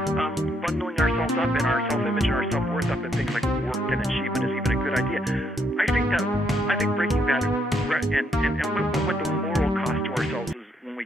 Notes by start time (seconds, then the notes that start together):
Already playing: G3
0.07 D#2 A#3 D#4 G4, closed hi-hat
0.37 D#2 A#3 D#4 G4, closed hi-hat
0.68 D#2 A#3 D#4 F4, closed hi-hat
0.98 A#1 A#3 D4 F4, kick, closed hi-hat
1.14 A#1
1.29 A#3 C4 D4 F4, closed hi-hat
1.44 A#1
1.60 A#1 A#3 D4 F4, closed hi-hat
1.90 A#2 G#3 A#3 D4 F4, closed hi-hat
2.21 A#1 G3 A#3 D4 F4, kick, closed hi-hat
2.51 A#1 F3 A#3 D4 F4, closed hi-hat
2.82 A#1 A#3 D4 F4, snare, closed hi-hat
3.13 A#1 A#3 D4 F4, snare, closed hi-hat
3.28 snare
3.43 C2 C4 D#4 G4, kick, closed hi-hat
3.58 C2
3.74 G#3 C4 D#4 G4, closed hi-hat
3.89 C2
4.04 C2 G3 C4 D#4 G4, closed hi-hat
4.35 C3 C4 D#4 G4, closed hi-hat
4.66 C2 G3 C4 D#4 G4, kick, closed hi-hat
4.96 C2 C4 D#4 G4, closed hi-hat
5.27 C2 C4 D#4 A#4, closed hi-hat
5.57 C2 C4 D#4 G4, closed hi-hat
5.88 G#1 B3 D#4 G#4, kick, closed hi-hat
6.03 G#1
6.19 G#3 B3 D#4 G#4, closed hi-hat
6.34 G#1
6.49 G#1 B3 D#4 G#4, snare, closed hi-hat
6.80 G#2 B3 D#4 G#4, closed hi-hat
7.10 G#1 B3 D#4 G#4, kick, closed hi-hat
7.41 G#1 B3 D#4 G#4, closed hi-hat
7.72 G#1 B3 D#4 G#4, snare, closed hi-hat
8.02 G#1 B3 D#4 G#4, closed hi-hat
8.33 D#2 A#3 D#4 G4, kick, closed hi-hat
8.48 D#2
8.64 G#3 A#3 D#4 G4, closed hi-hat
8.79 D#2
8.94 D#2 G3 A#3 D#4 G4, snare, closed hi-hat
9.25 D#3 A#3 D#4 G4, closed hi-hat
9.55 D#2 G3 A#3 D#4 G4, kick, closed hi-hat
9.86 D#2 A#3 D#4 G4, closed hi-hat
10.17 D#2 A#3 D#4 G4, snare, closed hi-hat
10.47 D#2 A#3 D#4 F4, closed hi-hat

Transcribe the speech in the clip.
um, bundling ourselves up and our self image and our self worth up in things like work and achievement is even a good idea. I think that I think Breaking Bad re- and and and what, what what the moral cost to ourselves is when we